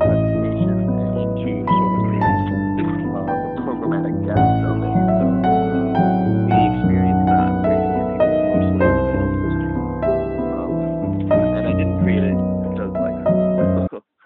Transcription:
<<
  \new Staff \with { instrumentName = "Upright piano" } { \time 4/4 \key b \phrygian \tempo 4 = 54 dis''4. b''8 a''4 g''4 | \tuplet 3/2 { fis''4 e''8 } fis''8 g''8 \tuplet 3/2 { fis''4 fis''8 } e''8 dis''8 | c''4 e''4 dis''4~ dis''16 e''16 dis''16 c''16 | }
  \new Staff \with { instrumentName = "Upright piano" } { \clef bass \time 4/4 \key b \phrygian a,,16 a,16 fis16 b16 b'16 b16 fis16 a,16 g,,16 g,16 e16 b16 b'16 b16 e16 g,16 | a,,16 a,16 fis16 c'16 a'16 c'16 fis16 a,16 b,,16 fis,16 dis16 b16 a'16 b16 dis16 fis,16 | c,16 g,16 e16 b16 g'16 b16 e16 g,16 b,,16 fis,16 fis16 b16 b'16 b16 fis16 fis,16 | }
>>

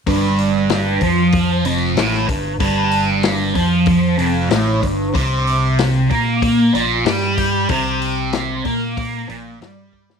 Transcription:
<<
  \new Staff \with { instrumentName = "Distorted electric guitar" } { \clef bass \time 4/4 \key f \mixolydian \tempo 4 = 94 g,4. f4 f,8 a,8 g,8 | g,4. f4 f,8 a,8 g,8 | c4. bes4 bes,8 g4 | c4. bes4 bes,8 g4 | }
  \new Staff \with { instrumentName = "Fingered electric bass" } { \clef bass \time 4/4 \key f \mixolydian g,,4. f,4 f,,8 a,,8 g,,8 | g,,4. f,4 f,,8 a,,8 g,,8 | c,4. bes,4 bes,,8 g,4 | c,4. bes,4 bes,,8 g,4 | }
  \new DrumStaff \with { instrumentName = "Drums" } \drummode { \time 4/4 <hho bd>8 hho8 <hho sn>8 <hho bd>8 <hho bd>8 hho8 <hho sn>16 sn16 <hho bd>8 | <hho bd>8 hho8 <hho sn>8 <hho bd>8 <hho bd>8 hho8 <hho sn>8 <hho bd>8 | <hho bd>8 hho8 <hho sn>8 <hho bd>8 <hho bd>8 hho8 <hho sn>16 sn16 <hho bd>8 | <hho bd>8 hho8 <hho sn>8 <hho bd>8 <hho bd>8 hho8 <hho sn>8 bd16 sn16 | }
>>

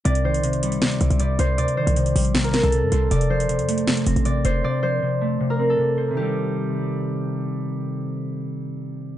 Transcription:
<<
  \new Staff \with { instrumentName = "Harp" } { \time 4/4 \key c \dorian \tempo 4 = 157 d''8 c''2~ c''8 d''8 c''8 | d''8 c''4.~ c''16 bes'8 a'4~ a'16 | d''8 c''2~ c''8 d''8 c''8 | d''8 c''4.~ c''16 bes'8 a'4~ a'16 |
g'2. r4 | r1 | }
  \new Staff \with { instrumentName = "Clean electric guitar" } { \clef bass \time 4/4 \key c \dorian c8 ees8 c8 g8 c8 c'8 c8 c''8 | c8 ees8 c8 g8 c8 c'8 c8 c''8 | c8 f8 c8 a8 c8 c'8 c8 c''8 | c8 f8 c8 a8 c8 c'8 c8 c''8 |
<c ees g c'>1~ | <c ees g c'>1 | }
  \new Staff \with { instrumentName = "808-style bass" } { \clef bass \time 4/4 \key c \dorian c,2 ees,16 c,16 c,16 c,8. c,8 | d,16 r8 c,8. bes,,4~ bes,,16 c,8 g,16 c,8 | f,,4~ f,,16 f,4~ f,16 f,,16 a,,8. f,,8 | r1 |
r1 | r1 | }
  \new DrumStaff \with { instrumentName = "Drums" } \drummode { \time 4/4 hh16 hh8 hh16 hh16 hh16 hh16 hh16 <hh sn>16 hh16 hh16 hh16 hh8 hh8 | hh16 hh8 hh16 hh16 hh16 hho16 hh16 <hh sn>16 hh16 <hh sn>16 hh16 hh8 hh8 | hh16 hh8 hh16 hh16 hh16 hh16 hh16 <hh sn>16 hh16 hh16 hh16 hh8 hh8 | r4 r4 r4 r4 |
r4 r4 r4 r4 | r4 r4 r4 r4 | }
>>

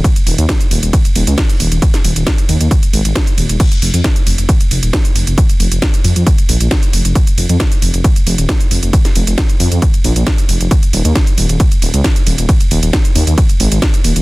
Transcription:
<<
  \new Staff \with { instrumentName = "Detuned saw bass" } { \clef bass \time 4/4 \key f \minor \tempo 4 = 135 r8 ees,,16 ees,16 r8 ees,,16 ees,,16 r8 ees,,16 des,16 r8 ees,,16 ees,,16 | r8 ees,,16 ees,,16 r8 ees,16 ees,16 r8 aes,,16 aes,,16 r8 ees,,16 ees,,16 | r8 f,,16 f,16 r8 f,,16 f,,16 r8 f,,16 ees,,16 r8 f,,16 f,,16 | r8 f,,16 f,,16 r8 f,16 f,16 r8 bes,,16 bes,,16 r8 f,,16 f,,16 |
r8 f,,16 f,16 r8 f,,16 f,,16 r8 f,,16 ees,,16 r8 f,,16 f,,16 | r8 f,,16 f,,16 r8 f,16 f,16 r8 bes,,16 bes,,16 r8 f,,16 f,,16 | r8 ees,,16 ees,16 r8 ees,,16 ees,,16 r8 ees,,16 des,16 r8 ees,,16 ees,,16 | r8 ees,,16 ees,,16 r8 ees,16 ees,16 r8 aes,,16 aes,,16 r8 ees,,16 ees,,16 | }
  \new DrumStaff \with { instrumentName = "Drums" } \drummode { \time 4/4 <hh bd cymr>16 <hh cymr>16 <hho cymr>16 <hh cymr>16 <hh bd cymr sn>16 <hh cymr>16 <hho cymr>16 <hh cymr>16 <hh bd cymr>16 <hh cymr>16 <hho cymr>16 <hh cymr>16 <hh bd cymr sn>16 <hh cymr>16 <hho cymr>16 <hh cymr>16 | <hh bd cymr>16 <hh cymr sn>16 <hho cymr>16 <hh cymr>16 <hh bd cymr sn>16 <hh cymr>16 <hho cymr>16 <hh cymr>16 <hh bd cymr>16 <hh cymr>16 <hho cymr>16 <hh cymr>16 <hh bd sn>16 <hh cymr>16 <hho cymr>16 <hh cymr>16 | <cymc hh bd cymr>16 <hh cymr>16 <hho cymr>16 <hh cymr>16 <hh bd cymr sn>16 <hh cymr>16 <hho cymr>16 <hh cymr>16 <hh bd cymr>16 <hh cymr>16 <hho cymr>16 <hh cymr>16 <hh bd cymr sn>16 <hh cymr>16 <hho cymr>16 <hh cymr>16 | <hh bd cymr>16 <hh cymr>16 <hho cymr>16 <hh cymr>16 <hh bd cymr sn>16 <hh cymr>16 <hho cymr>16 <hh cymr>16 <hh bd cymr>16 <hh cymr>16 <hho cymr>16 <hh cymr>16 <hh bd cymr sn>16 <hh cymr>16 <hho cymr>16 <hh cymr>16 |
<hh bd cymr>16 <hh cymr>16 <hho cymr>16 <hh cymr>16 <hh bd cymr sn>16 <hh cymr>16 <hho cymr>16 <hh cymr>16 <hh bd cymr>16 <hh cymr>16 <hho cymr>16 <hh cymr>16 <hh bd cymr sn>16 <hh cymr>16 <hho cymr>16 <hh cymr>16 | <hh bd cymr>16 <hh cymr sn>16 <hho cymr>16 <hh cymr>16 <hh bd cymr sn>16 <hh cymr>16 <hho cymr>16 <hh cymr>16 <hh bd cymr>16 <hh cymr>16 <hho cymr>16 <hh cymr>16 <hh bd cymr sn>16 <hh cymr>16 <hho cymr>16 <hh cymr>16 | <hh bd cymr>16 <hh cymr>16 <hho cymr>16 <hh cymr>16 <hh bd cymr sn>16 <hh cymr>16 <hho cymr>16 <hh cymr>16 <hh bd cymr>16 <hh cymr>16 <hho cymr>16 <hh cymr>16 <hh bd cymr sn>16 <hh cymr>16 <hho cymr>16 <hh cymr>16 | <hh bd cymr>16 <hh cymr>16 <hho cymr>16 <hh cymr>16 <hh bd cymr sn>16 <hh cymr>16 <hho cymr>16 <hh cymr>16 <hh bd cymr>16 <hh cymr>16 <hho cymr>16 <hh cymr>16 <hh bd cymr sn>16 <hh cymr>16 <hho cymr>16 <hh cymr>16 | }
>>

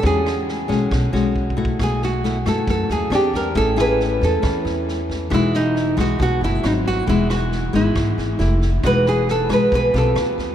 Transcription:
<<
  \new Staff \with { instrumentName = "Nylon-string guitar" } { \time 4/4 \key e \major \tempo 4 = 136 gis'2. r4 | gis'8 fis'4 a'8 a'8 gis'8 g'8 ais'8 | a'8 b'4 a'2 r8 | e'8 dis'4 fis'8 fis'8 e'8 dis'8 fis'8 |
e'8 fis'4 e'2 r8 | b'8 gis'8 a'8 b'8 b'8 a'8 r4 | }
  \new Staff \with { instrumentName = "Nylon-string guitar" } { \time 4/4 \key e \major << { <gis cis' fis'>4. <gis cis' fis'>4 <gis cis' fis'>4 <a e' fis'>8~ | <a e' fis'>4 <a e' fis'>8 <a e' fis'>4. <bis d' gis'>4 | <cis' e' gis'>8 <cis' e' gis'>4. <cis' e'>2 | <gis dis' fis'>4 r8 <gis dis' fis'>4. <fis bis e'>4 |
<gis b dis'>4. <gis b>4. <a e' g'>8 r8 | <gis dis' fis'>4. <gis dis' fis'>4 <c' f' g'>4. | } \\ { e2 b,2 | b,2 fis,4 r4 | a2 e2 | e2 b,4 r4 |
e2 e4 r4 | e2 b,4 r4 | } >> }
  \new Staff \with { instrumentName = "Upright bass" } { \clef bass \time 4/4 \key e \major e,4. b,,8 b,,8 b,,4. | b,,4. fis,8 fis,8 dis,8 e,4 | a,,4. e,8 e,8 e,4. | e,,4. b,,8 b,,8 fis,,8 gis,,4 |
e,,4. gis,,8 gis,,8 gis,,8 f,,4 | e,,4. b,,8 b,,8 b,,8 dis,4 | }
  \new DrumStaff \with { instrumentName = "Drums" } \drummode { \time 4/4 <bd sn>8 <ss sn>8 sn8 <bd sn>8 <bd ss sn>8 sn8 \tuplet 3/2 { bd8 bd8 bd8 } | <bd ss sn>8 sn8 sn8 <bd ss sn>8 <bd sn>8 sn8 <ss sn>8 <bd sn>8 | <bd sn>8 <ss sn>8 sn8 <bd sn>8 <bd ss sn>8 sn8 sn8 <bd sn>8 | <bd ss sn>8 sn8 sn8 <bd ss sn>8 <bd sn>8 sn8 <ss sn>8 <bd sn>8 |
<bd sn>8 <ss sn>8 sn8 <bd sn>8 <bd ss sn>8 sn8 sn8 <bd sn>8 | <bd ss sn>8 sn8 sn8 <bd ss sn>8 <bd sn>8 sn8 <ss sn>8 <bd sn>8 | }
>>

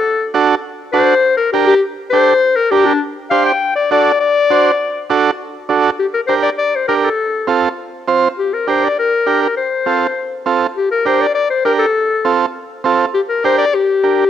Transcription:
<<
  \new Staff \with { instrumentName = "Clarinet" } { \time 4/4 \key d \phrygian \tempo 4 = 202 a'4 r2 c''4~ | c''8 bes'8 g'8 g'8 r4 c''4~ | c''8 bes'8 g'8 d'8 r4 f''8 g''8~ | g''8 d''8 d''4 d''2~ |
d''4 r2. | \key g \minor g'8 bes'8 c''8 d''8 d''8 c''8 bes'8 a'8~ | a'4. r2 r8 | g'8 bes'8 c''8 d''8 bes'4. bes'8 |
c''2. r4 | g'8 bes'8 c''8 d''8 d''8 c''8 bes'8 a'8~ | a'4. r2 r8 | g'8 bes'8 c''8 d''8 g'2 | }
  \new Staff \with { instrumentName = "Transistor combo organ" } { \time 4/4 \key d \phrygian r4 <d' fis' a'>8 r4. <d' fis' a'>8 r8 | r4 <d' g' bes'>8 r4. <d' g' a'>8 r8 | r4 <d' g' bes'>8 r4. <d' g' c''>8 r8 | r4 <d' fis' a'>8 r4. <d' fis' c''>8 r8 |
r4 <d' fis' a'>8 r4. <d' fis' a'>8 r8 | \key g \minor r4 <d' g' bes'>8 r4. <d' g' bes'>8 r8 | r4 <c' f' a'>8 r4. <c' f' c''>8 r8 | r4 <d' g' bes'>8 r4. <d' g' bes'>8 r8 |
r4 <c' f' a'>8 r4. <c' f' a'>8 r8 | r4 <d' g' bes'>8 r4. <d' g' bes'>8 r8 | r4 <c' f' a'>8 r4. <c' f' a'>8 r8 | r4 <d' g' bes'>8 r4. <d' g' bes'>8 r8 | }
>>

